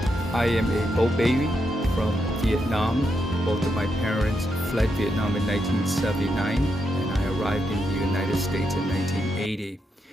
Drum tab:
HH |o---o---o---o---|o---o---o---o---|o---o---o---o---|o---o---o---o---|
SD |-------oo-------|-------oo-------|--------o-------|--------o-------|
BD |o-----------o---|o-----------o---|o-----------o---|o---------------|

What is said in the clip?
I am a boat baby from Vietnam. Both of my parents fled Vietnam in 1979, and I arrived in the United States in 1980.